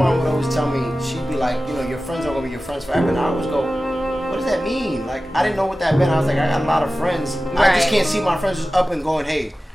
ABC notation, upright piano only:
X:1
M:4/4
L:1/8
Q:"Swing 16ths" 1/4=81
K:Eb
V:1 name="Upright piano"
[C,C=EAB]8 | [F,CEGAB]8 | [_D,E,FGc]8 |]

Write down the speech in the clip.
mom would always tell me, she'd be like, you know, your friends aren't gonna be your friends forever, and I always go, what does that mean? Like, I didn't mm. know what that meant. I was like, I got a lot of friends. I just can't see my friends just up and going, hey,